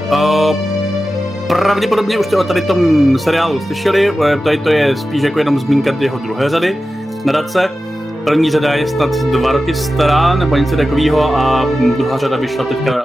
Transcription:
<<
  \new Staff \with { instrumentName = "Violin section" } { \time 4/4 \key c \mixolydian \tempo 4 = 56 r1 | r1 | bes''1 | }
  \new Staff \with { instrumentName = "Violin section" } { \time 4/4 \key c \mixolydian d''4 c''4 d''4 bes'4 | a'2. r4 | r2 e'8 d'8 c'8 e'8 | }
  \new Staff \with { instrumentName = "Harp" } { \time 4/4 \key c \mixolydian <g, d' f' bes'>1 | <a, d' e' a'>1 | <c c' e' bes'>1 | }
  \new Staff \with { instrumentName = "Viola section" } { \time 4/4 \key c \mixolydian << { r8 <f bes>4 <f bes>4 <f bes>4 <f bes>8 | <e d'>8 <e d'>8 r4. c''4 bes'8 | a'4 g'4 a'4. g'8 | } \\ { r1 | r4 e4 d8 r8 e4 | r1 | } >> }
  \new Staff \with { instrumentName = "Cello section" } { \clef bass \time 4/4 \key c \mixolydian g,4 g,4 g,4 g,4 | a,4 a,4 a,4 a,4 | c1 | }
  \new Staff \with { instrumentName = "Double bass section" } { \clef bass \time 4/4 \key c \mixolydian r1 | r1 | c,1 | }
>>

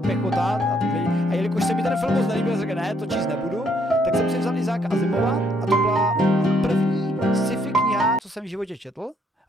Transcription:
<<
  \new Staff \with { instrumentName = "Felt piano" } { \time 4/4 \key ees \major \tempo 4 = 117 r8 g''8 aes''4 r4 g''8 f''8 | r2. f''8 e''8 | r2. c'''8 bes''8 | r2. c'''8 bes''8 | }
  \new Staff \with { instrumentName = "Grand piano" } { \time 4/4 \key ees \major r1 | <ees' bes' c'' f'' g''>2 <bes' des'' e'' g''>2 | <f aes' c'' ees'' g''>2 <bes c'' d'' f'' g''>2 | <ees' bes' c'' f'' g''>2 <c' bes' d'' e'' g''>2 | }
  \new Staff \with { instrumentName = "Nylon-string guitar" } { \time 4/4 \key ees \major << { <aes c' d'>4. <aes c' d'>4. <aes c' d'>8 r8 | <g c' f'>8 <g c' f'>4. <bes des' e'>2 | <c' ees' aes'>4 r8 <aes d' g'>4. <aes d' g'>8 r8 | <g c' f'>8 <g c' f'>8 <g c' f'>4 <g bes e'>2 | } \\ { bes,2 f2 | ees2 c2 | f2 bes,2 | ees2 c2 | } >> }
>>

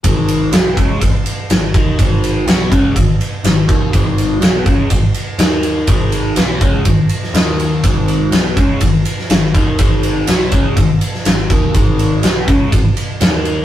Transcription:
<<
  \new Staff \with { instrumentName = "Overdriven electric guitar" } { \clef bass \time 4/4 \key gis \minor \tempo 4 = 123 <gis, dis gis>4 <b, fis b>8 <cis gis cis'>8 <gis, dis>8 r8 <gis, dis>8 <dis ais dis'>8 | <gis, dis gis>4 <b, fis b>8 <cis gis cis'>8 <gis, dis>8 r8 <gis, dis>8 <dis ais dis'>8 | <gis, dis gis>4 <b, fis b>8 <cis gis cis'>8 <gis, dis>8 r8 <dis ais dis'>4 | <gis, dis gis>4 <b, fis b>8 <cis gis cis'>8 <gis, dis>8 r8 <dis ais dis'>4 |
<gis, dis gis>4 <b, fis b>8 <cis gis cis'>8 <gis, dis>8 r8 <gis, dis>8 <dis ais dis'>8 | <gis, dis gis>4 <b, fis b>8 <cis gis cis'>8 <gis, dis>8 r8 <gis, dis>8 <dis ais dis'>8 | <gis, dis gis>4 <b, fis b>8 <cis gis cis'>8 <gis, dis>8 r8 <dis ais dis'>4 | }
  \new Staff \with { instrumentName = "Picked electric bass" } { \clef bass \time 4/4 \key gis \minor gis,,4 b,,8 cis,8 gis,,8 r8 gis,,8 dis,8 | gis,,4 b,,8 cis,8 gis,,8 r8 gis,,8 dis,8 | gis,,4 b,,8 cis,8 gis,,8 r8 dis,4 | gis,,4 b,,8 cis,8 gis,,8 r8 dis,4 |
gis,,4 b,,8 cis,8 gis,,8 r8 gis,,8 dis,8 | gis,,4 b,,8 cis,8 gis,,8 r8 gis,,8 dis,8 | gis,,4 b,,8 cis,8 gis,,8 r8 dis,4 | }
  \new DrumStaff \with { instrumentName = "Drums" } \drummode { \time 4/4 <bd cymr>8 cymr8 <cymr sn>8 <bd cymr>8 <bd cymr>8 cymr8 <cymr sn>8 <bd cymr>8 | <bd cymr>8 cymr8 <cymr sn>8 <bd cymr>8 <bd cymr>8 cymr8 <cymr sn>8 <bd cymr>8 | <bd cymr>8 cymr8 <cymr sn>8 <bd cymr>8 <bd cymr>8 cymr8 <cymr sn>8 cymr8 | <bd cymr>8 cymr8 <cymr sn>8 <bd cymr>8 <bd cymr>8 cymr16 sn16 <cymr sn>8 cymr8 |
<bd cymr>8 cymr8 <cymr sn>8 <bd cymr>8 <bd cymr>8 cymr16 sn16 <cymr sn>8 <bd cymr>8 | <bd cymr>8 cymr8 <cymr sn>8 <bd cymr>8 <bd cymr>8 cymr16 sn16 <cymr sn>8 <bd cymr>8 | <bd cymr>8 cymr8 <cymr sn>8 <bd cymr>8 <bd cymr>8 cymr8 <cymr sn>8 cymr8 | }
>>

